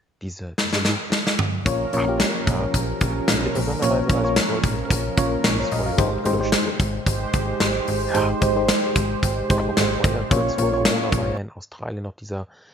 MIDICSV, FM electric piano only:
0, 0, Header, 1, 2, 480
1, 0, Start_track
1, 0, Tempo, 540541
1, 1476, Time_signature, 4, 2, 24, 8
1, 10101, End_track
2, 0, Start_track
2, 0, Title_t, "FM electric piano"
2, 0, Program_c, 0, 5
2, 1470, Note_on_c, 0, 58, 77
2, 1473, Note_on_c, 0, 61, 69
2, 1476, Note_on_c, 0, 65, 75
2, 1478, Note_on_c, 0, 73, 89
2, 1639, Note_off_c, 0, 58, 0
2, 1640, Note_off_c, 0, 61, 0
2, 1642, Note_off_c, 0, 65, 0
2, 1643, Note_off_c, 0, 73, 0
2, 1666, Control_c, 0, 64, 127
2, 1711, Note_on_c, 0, 58, 76
2, 1713, Note_on_c, 0, 61, 72
2, 1718, Note_on_c, 0, 65, 72
2, 1719, Note_on_c, 0, 73, 89
2, 1800, Note_off_c, 0, 58, 0
2, 1801, Note_off_c, 0, 61, 0
2, 1804, Note_off_c, 0, 65, 0
2, 1804, Note_off_c, 0, 73, 0
2, 1838, Note_on_c, 0, 58, 75
2, 1842, Note_on_c, 0, 61, 74
2, 1846, Note_on_c, 0, 65, 72
2, 1851, Note_on_c, 0, 67, 83
2, 2466, Note_off_c, 0, 58, 0
2, 2468, Note_off_c, 0, 61, 0
2, 2470, Note_off_c, 0, 65, 0
2, 2473, Note_off_c, 0, 67, 0
2, 3387, Note_on_c, 0, 58, 83
2, 3390, Note_on_c, 0, 61, 75
2, 3394, Note_on_c, 0, 65, 71
2, 3396, Note_on_c, 0, 73, 92
2, 3558, Note_off_c, 0, 58, 0
2, 3559, Note_off_c, 0, 61, 0
2, 3561, Note_off_c, 0, 65, 0
2, 3562, Note_off_c, 0, 73, 0
2, 3628, Note_on_c, 0, 58, 80
2, 3631, Note_on_c, 0, 61, 73
2, 3634, Note_on_c, 0, 65, 69
2, 3638, Note_on_c, 0, 73, 83
2, 3719, Note_off_c, 0, 58, 0
2, 3720, Note_off_c, 0, 61, 0
2, 3722, Note_off_c, 0, 65, 0
2, 3724, Note_off_c, 0, 73, 0
2, 3760, Note_on_c, 0, 58, 75
2, 3765, Note_on_c, 0, 61, 73
2, 3768, Note_on_c, 0, 65, 72
2, 3770, Note_on_c, 0, 73, 87
2, 4310, Note_off_c, 0, 58, 0
2, 4312, Note_off_c, 0, 61, 0
2, 4313, Note_off_c, 0, 65, 0
2, 4315, Note_off_c, 0, 73, 0
2, 4590, Note_on_c, 0, 58, 80
2, 4594, Note_on_c, 0, 61, 72
2, 4596, Note_on_c, 0, 65, 70
2, 4601, Note_on_c, 0, 73, 85
2, 4838, Note_off_c, 0, 73, 0
2, 4968, Note_on_c, 0, 73, 60
2, 5068, Note_off_c, 0, 58, 0
2, 5069, Note_off_c, 0, 61, 0
2, 5070, Note_off_c, 0, 65, 0
2, 5070, Note_off_c, 0, 73, 0
2, 5078, Note_on_c, 0, 75, 66
2, 5202, Note_off_c, 0, 75, 0
2, 5205, Note_on_c, 0, 77, 63
2, 5308, Note_on_c, 0, 56, 84
2, 5311, Note_on_c, 0, 63, 74
2, 5314, Note_on_c, 0, 67, 77
2, 5317, Note_on_c, 0, 72, 88
2, 5325, Control_c, 0, 64, 0
2, 5434, Note_off_c, 0, 77, 0
2, 5478, Note_off_c, 0, 56, 0
2, 5480, Note_off_c, 0, 63, 0
2, 5481, Note_off_c, 0, 67, 0
2, 5482, Note_off_c, 0, 72, 0
2, 5504, Control_c, 0, 64, 127
2, 5548, Note_on_c, 0, 56, 77
2, 5550, Note_on_c, 0, 63, 74
2, 5554, Note_on_c, 0, 67, 74
2, 5558, Note_on_c, 0, 72, 89
2, 5639, Note_off_c, 0, 56, 0
2, 5640, Note_off_c, 0, 63, 0
2, 5641, Note_off_c, 0, 67, 0
2, 5644, Note_off_c, 0, 72, 0
2, 5678, Note_on_c, 0, 56, 81
2, 5681, Note_on_c, 0, 63, 71
2, 5686, Note_on_c, 0, 67, 70
2, 5689, Note_on_c, 0, 72, 87
2, 6306, Note_off_c, 0, 56, 0
2, 6307, Note_off_c, 0, 63, 0
2, 6310, Note_off_c, 0, 67, 0
2, 6312, Note_off_c, 0, 72, 0
2, 7232, Note_on_c, 0, 56, 84
2, 7234, Note_on_c, 0, 63, 73
2, 7240, Note_on_c, 0, 67, 70
2, 7242, Note_on_c, 0, 72, 89
2, 7400, Note_off_c, 0, 56, 0
2, 7401, Note_off_c, 0, 63, 0
2, 7404, Note_off_c, 0, 67, 0
2, 7405, Note_off_c, 0, 72, 0
2, 7466, Note_on_c, 0, 56, 81
2, 7470, Note_on_c, 0, 63, 73
2, 7474, Note_on_c, 0, 67, 73
2, 7479, Note_on_c, 0, 72, 86
2, 7558, Note_off_c, 0, 56, 0
2, 7560, Note_off_c, 0, 63, 0
2, 7562, Note_off_c, 0, 67, 0
2, 7564, Note_off_c, 0, 72, 0
2, 7600, Note_on_c, 0, 56, 78
2, 7603, Note_on_c, 0, 63, 71
2, 7606, Note_on_c, 0, 67, 75
2, 7611, Note_on_c, 0, 72, 84
2, 8150, Note_off_c, 0, 56, 0
2, 8151, Note_off_c, 0, 63, 0
2, 8153, Note_off_c, 0, 67, 0
2, 8155, Note_off_c, 0, 72, 0
2, 8431, Note_on_c, 0, 56, 76
2, 8434, Note_on_c, 0, 63, 67
2, 8437, Note_on_c, 0, 67, 69
2, 8441, Note_on_c, 0, 72, 85
2, 8908, Note_off_c, 0, 56, 0
2, 8910, Note_off_c, 0, 63, 0
2, 8911, Note_off_c, 0, 67, 0
2, 8913, Note_off_c, 0, 72, 0
2, 9153, Note_on_c, 0, 58, 80
2, 9157, Note_on_c, 0, 61, 73
2, 9160, Note_on_c, 0, 65, 73
2, 9165, Control_c, 0, 64, 0
2, 9165, Note_on_c, 0, 73, 87
2, 9320, Note_off_c, 0, 58, 0
2, 9323, Note_off_c, 0, 61, 0
2, 9324, Note_off_c, 0, 65, 0
2, 9326, Note_off_c, 0, 73, 0
2, 9343, Control_c, 0, 64, 127
2, 9392, Note_on_c, 0, 58, 79
2, 9397, Note_on_c, 0, 61, 68
2, 9401, Note_on_c, 0, 65, 71
2, 9403, Note_on_c, 0, 73, 84
2, 9481, Note_off_c, 0, 58, 0
2, 9483, Note_off_c, 0, 61, 0
2, 9485, Note_off_c, 0, 65, 0
2, 9486, Note_off_c, 0, 73, 0
2, 9522, Note_on_c, 0, 58, 76
2, 9526, Note_on_c, 0, 61, 69
2, 9531, Note_on_c, 0, 65, 68
2, 9533, Note_on_c, 0, 73, 88
2, 10101, Note_off_c, 0, 58, 0
2, 10101, Note_off_c, 0, 61, 0
2, 10101, Note_off_c, 0, 65, 0
2, 10101, Note_off_c, 0, 73, 0
2, 10101, End_track
0, 0, End_of_file